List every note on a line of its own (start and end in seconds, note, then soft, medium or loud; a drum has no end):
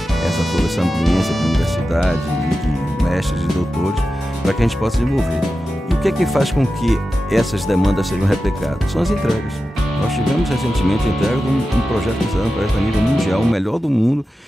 0.00 0.58 D3 medium
0.00 0.11 D4 medium
0.08 0.49 E2 loud
0.08 0.58 A2 medium
0.08 0.82 G3 medium
0.08 0.34 B3 medium
0.08 1.56 D4 medium
0.08 0.80 B4 loud
0.08 0.34 D5 medium
0.08 kick loud
0.08 closed hi-hat medium
0.34 1.07 B3 medium
0.34 0.82 B4 medium
0.34 closed hi-hat medium
0.46 closed hi-hat medium
0.58 0.98 A2 medium
0.58 2.76 D3 medium
0.58 kick loud
0.58 snare loud
0.58 closed hi-hat medium
0.72 snare soft
0.79 1.05 C#5 medium
0.79 1.07 G5 medium
0.79 closed hi-hat medium
0.85 2.05 G3 medium
0.94 closed hi-hat medium
1.03 1.46 A2 loud
1.03 1.77 D5 medium
1.03 1.55 E5 medium
1.03 kick loud
1.03 snare medium
1.08 1.80 B3 medium
1.19 snare medium
1.29 2.00 E2 medium
1.29 high tom medium
1.42 high tom medium
1.54 1.76 B1 medium
1.54 2.06 D4 medium
1.54 1.79 D5 medium
1.54 kick loud
1.54 mid tom medium
1.67 mid tom medium
1.78 2.00 C#2 medium
1.78 2.01 B3 medium
1.78 2.03 B4 medium
1.78 floor tom loud
1.91 floor tom medium
2.03 2.52 D2 medium
2.03 3.98 D2 medium
2.03 2.53 F#4 medium
2.03 2.28 D5 medium
2.03 kick loud
2.03 crash medium
2.27 2.42 G3 medium
2.27 2.76 F#5 medium
2.27 closed hi-hat medium
2.42 3.98 A3 soft
2.51 3.26 E4 medium
2.51 snare loud
2.51 closed hi-hat medium
2.63 2.93 D2 medium
2.63 kick medium
2.75 3.98 D3 medium
2.75 3.24 B4 medium
2.75 closed hi-hat soft
2.87 closed hi-hat medium
2.99 3.20 D2 medium
2.99 3.73 C#4 medium
2.99 kick loud
2.99 closed hi-hat medium
3.24 3.84 D2 medium
3.24 3.95 F#4 medium
3.24 3.73 C#5 medium
3.24 kick medium
3.24 closed hi-hat soft
3.49 3.96 A2 medium
3.49 snare loud
3.49 closed hi-hat medium
3.73 4.00 C#4 medium
3.73 3.98 A4 medium
3.73 closed hi-hat medium
3.85 closed hi-hat medium
3.97 4.47 C#2 medium
3.97 4.70 C#3 medium
3.97 4.45 G4 medium
3.97 4.46 C#5 medium
3.97 kick loud
3.97 closed hi-hat medium
4.21 5.91 G3 medium
4.21 closed hi-hat medium
4.33 snare soft
4.33 closed hi-hat medium
4.44 5.18 F#4 medium
4.44 4.69 B4 medium
4.44 snare loud
4.44 closed hi-hat medium
4.58 4.87 C#2 medium
4.58 kick medium
4.70 5.88 E3 medium
4.70 5.18 C#5 medium
4.70 closed hi-hat medium
4.94 5.14 C#2 loud
4.94 5.07 A3 medium
4.94 kick loud
4.94 closed hi-hat medium
5.07 5.67 B3 soft
5.18 5.77 E2 medium
5.18 5.88 G4 soft
5.18 5.42 E5 medium
5.18 kick medium
5.18 closed hi-hat medium
5.30 closed hi-hat medium
5.42 5.88 C#3 medium
5.42 5.66 B4 medium
5.42 snare loud
5.42 closed hi-hat medium
5.66 5.89 B3 medium
5.66 5.91 G4 medium
5.66 closed hi-hat medium
5.90 6.40 D2 medium
5.90 6.88 D2 medium
5.90 6.40 F#4 medium
5.90 6.16 D5 medium
5.90 kick loud
5.90 closed hi-hat medium
6.16 6.85 A3 medium
6.16 6.64 F#5 medium
6.16 closed hi-hat medium
6.28 snare soft
6.40 6.86 E4 medium
6.40 snare loud
6.40 closed hi-hat medium
6.52 6.81 A1 medium
6.52 kick medium
6.64 7.58 D3 medium
6.64 7.12 B4 medium
6.64 closed hi-hat medium
6.76 closed hi-hat soft
6.88 7.08 G1 medium
6.88 7.82 G2 medium
6.88 7.36 F#4 medium
6.88 kick loud
6.88 closed hi-hat medium
7.12 7.72 G1 medium
7.12 7.82 B3 soft
7.12 7.61 C#5 medium
7.12 kick medium
7.12 closed hi-hat medium
7.37 7.82 A4 medium
7.37 snare loud
7.37 closed hi-hat medium
7.59 8.53 D3 medium
7.59 7.85 A4 medium
7.59 closed hi-hat medium
7.74 closed hi-hat medium
7.83 8.34 F#1 medium
7.83 8.78 F#2 medium
7.83 8.33 F#4 medium
7.83 8.32 C#5 medium
7.83 kick loud
7.83 closed hi-hat medium
8.08 8.79 A3 medium
8.08 closed hi-hat medium
8.20 closed hi-hat medium
8.32 8.79 A4 medium
8.32 8.56 B4 medium
8.32 snare loud
8.32 closed hi-hat medium
8.45 8.75 F#1 medium
8.45 kick medium
8.54 9.52 D3 medium
8.54 9.05 C#5 medium
8.54 closed hi-hat medium
8.81 9.01 G1 loud
8.81 9.75 G2 medium
8.81 9.27 G4 medium
8.81 kick loud
8.81 closed hi-hat medium
9.04 9.65 D2 medium
9.04 9.16 G3 medium
9.04 9.29 D5 medium
9.04 kick medium
9.04 closed hi-hat medium
9.16 9.78 A#3 soft
9.16 closed hi-hat medium
9.28 9.75 G4 medium
9.28 9.54 A#4 medium
9.28 snare loud
9.28 closed hi-hat medium
9.53 10.49 D3 medium
9.53 9.77 G4 medium
9.53 closed hi-hat medium
9.75 11.71 D2 medium
9.75 10.27 D2 medium
9.75 10.50 D3 medium
9.75 10.24 F#3 medium
9.75 10.26 A3 medium
9.75 10.25 D4 loud
9.75 10.26 F#4 medium
9.75 10.02 D5 medium
9.75 kick loud
9.75 closed hi-hat medium
9.80 10.26 F#4 medium
10.02 11.74 A3 medium
10.02 10.51 F#5 medium
10.02 closed hi-hat medium
10.25 10.72 F#3 medium
10.25 10.51 A3 medium
10.25 10.49 D4 medium
10.25 10.99 E4 medium
10.25 10.48 F#4 medium
10.25 snare loud
10.25 closed hi-hat medium
10.39 10.69 D2 medium
10.39 kick medium
10.49 11.72 D3 medium
10.49 10.73 A3 medium
10.49 10.74 D4 medium
10.49 10.75 F#4 medium
10.49 10.99 B4 medium
10.49 closed hi-hat medium
10.63 closed hi-hat medium
10.74 10.95 D2 medium
10.74 11.21 F#3 medium
10.74 10.99 A3 medium
10.74 10.98 D4 medium
10.74 10.96 F#4 medium
10.74 kick medium
10.74 closed hi-hat medium
10.97 11.59 D2 medium
10.97 11.22 A3 soft
10.97 11.21 D4 medium
10.97 11.22 F#4 medium
10.97 11.69 F#4 medium
10.97 11.48 C#5 medium
10.97 kick medium
10.97 closed hi-hat medium
11.21 11.69 A2 medium
11.21 11.68 D3 medium
11.21 11.69 F#3 medium
11.21 11.70 A3 medium
11.21 11.70 D4 medium
11.21 11.70 F#4 medium
11.21 snare loud
11.21 closed hi-hat medium
11.46 11.74 C#4 medium
11.46 11.72 A4 medium
11.46 closed hi-hat medium
11.59 closed hi-hat medium
11.69 12.21 C#2 medium
11.69 12.43 C#3 medium
11.69 12.17 E3 medium
11.69 12.18 A3 medium
11.69 12.18 E4 loud
11.69 12.20 G4 medium
11.69 12.19 G4 loud
11.69 12.20 C#5 medium
11.69 kick loud
11.69 closed hi-hat medium
11.96 13.52 G3 medium
11.96 closed hi-hat medium
12.09 closed hi-hat medium
12.18 12.64 E3 medium
12.18 12.44 A3 medium
12.18 12.42 E4 medium
12.18 12.41 G4 medium
12.18 12.45 B4 medium
12.18 snare loud
12.18 closed hi-hat medium
12.33 12.62 C#2 medium
12.33 kick medium
12.42 13.52 E3 medium
12.42 12.66 A3 medium
12.42 12.66 E4 medium
12.42 12.67 G4 medium
12.42 12.94 C#5 medium
12.42 closed hi-hat medium
12.65 12.89 C#2 loud
12.65 13.15 E3 medium
12.65 12.79 A3 medium
12.65 12.92 A3 medium
12.65 12.90 E4 medium
12.65 12.89 G4 medium
12.65 kick loud
12.65 closed hi-hat medium
12.79 13.40 B3 medium
12.90 13.52 E2 medium
12.90 13.16 A3 medium
12.90 13.16 E4 medium
12.90 13.16 G4 medium
12.90 13.52 G4 medium
12.90 13.18 E5 medium
12.90 kick medium
12.90 closed hi-hat medium
13.07 closed hi-hat medium
13.16 13.52 C#3 medium
13.16 13.52 E3 medium
13.16 13.52 A3 medium
13.16 13.52 E4 medium
13.16 13.52 G4 medium
13.16 13.42 B4 medium
13.16 snare loud
13.16 closed hi-hat medium
13.42 13.52 B3 medium
13.42 13.52 G4 medium
13.42 closed hi-hat medium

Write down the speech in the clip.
essa toda essa ambiência de universidade e de mestres e doutores, para que a gente possa desenvolver. E o que é que faz com que essas demandas sejam replicadas? São as entregas. Nós tivemos recentemente a entrega de um, um, projeto considerado um projeto a nível mundial, o melhor do mundo,